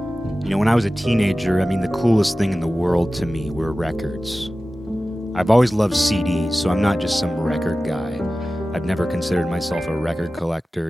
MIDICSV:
0, 0, Header, 1, 2, 480
1, 0, Start_track
1, 0, Tempo, 798935
1, 142, Time_signature, 3, 2, 24, 8
1, 626, Tempo, 878477
1, 1106, Tempo, 961538
1, 1586, Tempo, 1000000
1, 2546, Tempo, 1043478
1, 3026, Tempo, 801068
1, 3506, Tempo, 733496
1, 4466, Tempo, 800000
1, 4946, Tempo, 697674
1, 5909, End_track
2, 0, Start_track
2, 0, Title_t, "Grand piano"
2, 0, Program_c, 0, 0
2, 0, Control_c, 0, 64, 127
2, 0, Note_on_c, 0, 33, 48
2, 0, Note_on_c, 0, 60, 38
2, 0, Note_on_c, 0, 62, 37
2, 0, Note_on_c, 0, 64, 37
2, 0, Note_on_c, 0, 74, 48
2, 0, Note_on_c, 0, 76, 49
2, 0, Note_on_c, 0, 79, 68
2, 0, Note_on_c, 0, 84, 76
2, 37, Note_off_c, 0, 64, 0
2, 37, Note_on_c, 0, 64, 39
2, 99, Note_off_c, 0, 60, 0
2, 115, Note_off_c, 0, 33, 0
2, 115, Note_off_c, 0, 74, 0
2, 116, Note_off_c, 0, 76, 0
2, 135, Note_off_c, 0, 79, 0
2, 145, Note_on_c, 0, 31, 42
2, 147, Note_off_c, 0, 64, 0
2, 151, Control_c, 0, 64, 0
2, 155, Note_off_c, 0, 62, 0
2, 156, Note_off_c, 0, 84, 0
2, 245, Control_c, 0, 64, 127
2, 256, Note_on_c, 0, 63, 34
2, 376, Note_on_c, 0, 65, 37
2, 449, Note_off_c, 0, 63, 0
2, 505, Note_on_c, 0, 63, 35
2, 574, Note_off_c, 0, 65, 0
2, 623, Note_on_c, 0, 75, 69
2, 630, Note_on_c, 0, 59, 35
2, 630, Note_on_c, 0, 71, 48
2, 631, Note_on_c, 0, 67, 52
2, 698, Note_off_c, 0, 63, 0
2, 744, Note_on_c, 0, 65, 35
2, 817, Note_off_c, 0, 59, 0
2, 848, Note_off_c, 0, 67, 0
2, 848, Note_off_c, 0, 71, 0
2, 856, Note_on_c, 0, 77, 70
2, 861, Note_off_c, 0, 75, 0
2, 865, Note_on_c, 0, 63, 35
2, 935, Note_off_c, 0, 65, 0
2, 985, Note_on_c, 0, 59, 32
2, 1058, Note_off_c, 0, 63, 0
2, 1100, Note_on_c, 0, 73, 56
2, 1103, Note_off_c, 0, 77, 0
2, 1104, Note_on_c, 0, 67, 47
2, 1105, Note_on_c, 0, 65, 44
2, 1176, Note_off_c, 0, 59, 0
2, 1226, Note_on_c, 0, 63, 32
2, 1344, Note_on_c, 0, 59, 30
2, 1413, Note_off_c, 0, 63, 0
2, 1454, Note_off_c, 0, 65, 0
2, 1461, Note_on_c, 0, 65, 28
2, 1537, Note_off_c, 0, 59, 0
2, 1565, Note_off_c, 0, 67, 0
2, 1567, Note_off_c, 0, 31, 0
2, 1570, Note_off_c, 0, 73, 0
2, 1578, Note_on_c, 0, 73, 46
2, 1586, Note_off_c, 0, 65, 0
2, 1586, Note_on_c, 0, 36, 33
2, 1586, Note_on_c, 0, 69, 35
2, 1587, Note_on_c, 0, 67, 35
2, 1597, Control_c, 0, 64, 0
2, 1690, Control_c, 0, 64, 127
2, 1708, Note_on_c, 0, 64, 27
2, 1834, Note_on_c, 0, 57, 27
2, 1906, Note_off_c, 0, 64, 0
2, 1958, Note_on_c, 0, 64, 28
2, 2029, Note_off_c, 0, 57, 0
2, 2057, Note_off_c, 0, 67, 0
2, 2057, Note_off_c, 0, 69, 0
2, 2072, Note_off_c, 0, 73, 0
2, 2073, Note_on_c, 0, 72, 38
2, 2080, Note_on_c, 0, 67, 29
2, 2080, Note_on_c, 0, 69, 28
2, 2082, Note_on_c, 0, 57, 29
2, 2150, Note_off_c, 0, 64, 0
2, 2198, Note_on_c, 0, 64, 27
2, 2269, Note_off_c, 0, 57, 0
2, 2313, Note_on_c, 0, 57, 27
2, 2383, Note_off_c, 0, 64, 0
2, 2429, Note_on_c, 0, 64, 27
2, 2499, Note_off_c, 0, 57, 0
2, 2540, Note_on_c, 0, 57, 49
2, 2547, Note_off_c, 0, 57, 0
2, 2550, Note_on_c, 0, 57, 27
2, 2615, Note_off_c, 0, 64, 0
2, 2665, Note_on_c, 0, 64, 28
2, 2742, Note_off_c, 0, 57, 0
2, 2776, Note_off_c, 0, 69, 0
2, 2777, Note_off_c, 0, 67, 0
2, 2792, Note_off_c, 0, 72, 0
2, 2793, Note_on_c, 0, 57, 26
2, 2872, Note_off_c, 0, 64, 0
2, 2924, Note_on_c, 0, 64, 27
2, 2984, Note_off_c, 0, 57, 0
2, 3007, Note_off_c, 0, 36, 0
2, 3021, Note_on_c, 0, 62, 68
2, 3025, Note_on_c, 0, 39, 41
2, 3028, Note_off_c, 0, 64, 0
2, 3035, Control_c, 0, 64, 0
2, 3129, Control_c, 0, 64, 127
2, 3276, Note_on_c, 0, 67, 33
2, 3493, Note_on_c, 0, 60, 71
2, 3502, Note_off_c, 0, 62, 0
2, 3506, Note_on_c, 0, 75, 34
2, 3661, Note_off_c, 0, 67, 0
2, 3765, Note_on_c, 0, 79, 39
2, 3904, Note_off_c, 0, 75, 0
2, 3981, Note_on_c, 0, 58, 64
2, 3991, Note_off_c, 0, 60, 0
2, 3993, Note_on_c, 0, 75, 37
2, 4140, Note_off_c, 0, 79, 0
2, 4239, Note_on_c, 0, 70, 38
2, 4367, Note_off_c, 0, 75, 0
2, 4439, Note_off_c, 0, 39, 0
2, 4457, Note_off_c, 0, 58, 0
2, 4466, Note_on_c, 0, 55, 63
2, 4470, Note_off_c, 0, 70, 0
2, 4474, Control_c, 0, 64, 0
2, 4474, Note_on_c, 0, 39, 43
2, 4577, Control_c, 0, 64, 127
2, 4709, Note_on_c, 0, 67, 35
2, 4939, Note_on_c, 0, 60, 68
2, 4946, Note_off_c, 0, 55, 0
2, 4950, Note_on_c, 0, 74, 38
2, 5102, Note_off_c, 0, 67, 0
2, 5202, Note_on_c, 0, 79, 43
2, 5343, Note_off_c, 0, 74, 0
2, 5432, Note_off_c, 0, 60, 0
2, 5438, Note_on_c, 0, 91, 30
2, 5441, Note_on_c, 0, 74, 41
2, 5459, Note_on_c, 0, 96, 30
2, 5484, Note_on_c, 0, 98, 30
2, 5581, Note_off_c, 0, 79, 0
2, 5677, Note_on_c, 0, 72, 42
2, 5815, Note_off_c, 0, 74, 0
2, 5879, Note_off_c, 0, 91, 0
2, 5882, Note_off_c, 0, 39, 0
2, 5889, Note_off_c, 0, 96, 0
2, 5902, Note_off_c, 0, 98, 0
2, 5907, Note_off_c, 0, 72, 0
2, 5909, End_track
0, 0, End_of_file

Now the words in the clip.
you know, when I was a teenager, I mean the coolest thing in the world to me were records. I've always loved CDs, so I'm not just some record guy. I've never considered myself a record collector.